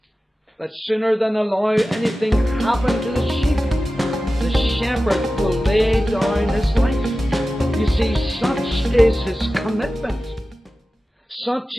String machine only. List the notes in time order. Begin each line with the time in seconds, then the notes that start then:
2.32 C#3 G#3 C#4
3.16 C#3 G3 F4 C5
4.55 C3 A#3 D#4
5.38 D#3 G#3 A#3 G5
6.77 C#3 G#3 C#4
7.60 C#3 G3 F4 C5
8.99 C3 A#3 D#4
9.82 D#3 G#3 G5
10.66 C3